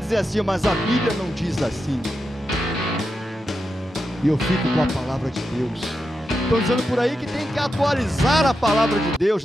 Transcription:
0.14 picked electric bass G#1
0.64 picked electric bass A1, overdriven electric guitar A2 E3 A3, kick, snare, open hi-hat
0.86 overdriven electric guitar A2 E3 A3
1.09 picked electric bass C#2, snare, open hi-hat, tambourine
1.57 picked electric bass F#1, snare, open hi-hat
2.04 picked electric bass C#2, snare, open hi-hat, tambourine
2.49 picked electric bass E2, overdriven electric guitar A2 E3 A3, kick, snare, open hi-hat
2.74 picked electric bass F#2, overdriven electric guitar A2 E3 A3
2.98 picked electric bass A2, snare, open hi-hat, tambourine
3.47 picked electric bass F#2, snare, open hi-hat
3.95 picked electric bass A#1, snare, open hi-hat, tambourine
4.40 picked electric bass B1, overdriven electric guitar B2 F#3 B3, kick, snare, open hi-hat
4.64 overdriven electric guitar B2 F#3 B3
4.89 picked electric bass D#2, snare, open hi-hat, tambourine
5.35 picked electric bass A1, snare, open hi-hat
5.82 picked electric bass D#2, snare, open hi-hat, tambourine
6.29 picked electric bass F#2, overdriven electric guitar B2 F#3 B3, kick, snare, open hi-hat
6.53 picked electric bass G#2, overdriven electric guitar B2 F#3 B3
6.78 picked electric bass B2, snare, open hi-hat, tambourine
7.26 picked electric bass G#2, snare
7.38 snare
7.49 high tom
7.61 high tom
7.72 picked electric bass F#2, mid tom, tambourine
7.86 mid tom
7.97 floor tom
8.09 floor tom
8.19 picked electric bass E1, overdriven electric guitar E2 B2 E3, kick, ride
8.32 tambourine
8.42 muted picked electric bass stroke, muted overdriven electric guitar stroke, ride, tambourine
8.56 tambourine
8.66 picked electric bass D2, overdriven electric guitar D3 A3 D4, snare, ride, tambourine
8.91 ride, tambourine
9.13 overdriven electric guitar A2 E3

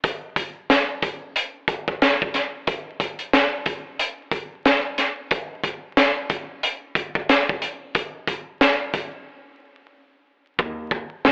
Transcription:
0.04 kick, closed hi-hat
0.36 kick, closed hi-hat
0.70 snare, closed hi-hat
1.02 kick, closed hi-hat
1.36 closed hi-hat
1.68 kick, closed hi-hat
1.88 kick
2.02 snare, closed hi-hat
2.22 kick
2.34 snare, closed hi-hat
2.67 kick, closed hi-hat
3.00 kick, closed hi-hat
3.19 closed hi-hat
3.33 snare, closed hi-hat
3.66 kick, closed hi-hat
3.99 closed hi-hat
4.31 kick, closed hi-hat
4.65 snare, closed hi-hat
4.98 snare, closed hi-hat
5.31 kick, closed hi-hat
5.64 kick, closed hi-hat
5.97 snare, closed hi-hat
6.30 kick, closed hi-hat
6.63 closed hi-hat
6.95 kick, closed hi-hat
7.15 kick
7.29 snare, closed hi-hat
7.49 kick
7.62 closed hi-hat
7.95 kick, closed hi-hat
8.27 kick, closed hi-hat
8.61 snare, closed hi-hat
8.94 kick, closed hi-hat
10.59 upright bass D#2, kick
10.91 kick
11.25 upright bass A#1, snare

